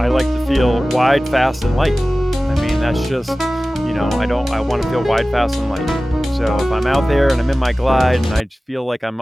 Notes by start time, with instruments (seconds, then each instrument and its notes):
Already playing: upright bass B1
0.10 tenor saxophone D#4
0.19 hi-hat pedal, ride
0.46 tenor saxophone C#4
0.55 upright bass B1, grand piano D#3 G#3 C#4 F#4 B4, ride
0.59 tenor saxophone B3
0.82 tenor saxophone D#4
0.91 hi-hat pedal, ride
1.26 ride
1.61 upright bass F#1, grand piano D#3 G#3 C#4 F#4 B4, ride
1.85 tenor saxophone G#4, ride
1.97 tenor saxophone F#4, hi-hat pedal, ride
2.33 tenor saxophone C#4, hi-hat pedal, ride
2.44 upright bass C#2
2.56 upright bass F#2, tenor saxophone D#4, snare, ride
2.68 upright bass B1, snare, ride
2.92 grand piano C#3 F#3 B3 E4 A4, kick
3.04 hi-hat pedal, ride
3.28 tenor saxophone C#4, ride
3.39 tenor saxophone E4, hi-hat pedal, ride
3.64 ride
3.75 upright bass B1, tenor saxophone D#4, ride
3.98 grand piano E3 G#3 C#4 E4 G#4, tenor saxophone C#4
4.11 tenor saxophone B3, hi-hat pedal, ride
4.33 tenor saxophone C#4
4.47 hi-hat pedal, ride
4.69 tenor saxophone G#4, ride
4.81 upright bass B1, grand piano D#3 F#3 B3 D#4 F#4, tenor saxophone E4, ride
5.04 tenor saxophone G#4
5.18 ride
5.40 tenor saxophone C#4
5.53 hi-hat pedal, ride
5.75 grand piano D#3 F#3 B3 D#4 F#4, muted upright bass stroke, ride
5.87 upright bass B1, tenor saxophone E4, snare, ride
6.11 tenor saxophone D#4, kick
6.24 tenor saxophone C#4, hi-hat pedal, ride
6.46 grand piano E3 G#3 C#4 E4 G#4, ride
6.59 tenor saxophone F#4, hi-hat pedal, ride
6.82 ride
6.94 upright bass B1, grand piano E3 G#3 C#4 E4 G#4, tenor saxophone E4, ride
7.30 hi-hat pedal, ride
7.53 ride
7.65 ride
7.88 grand piano A3 D4 F#4 G#4 B4
8.00 upright bass E2, ride
8.12 snare
8.23 snare, ride
8.35 upright bass D2, hi-hat pedal, ride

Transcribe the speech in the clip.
i like to feel wide fast and light i mean that's just you know i don't i want to feel wide fast and light. So if i'm out there and i'm in my glide and i feel like i'm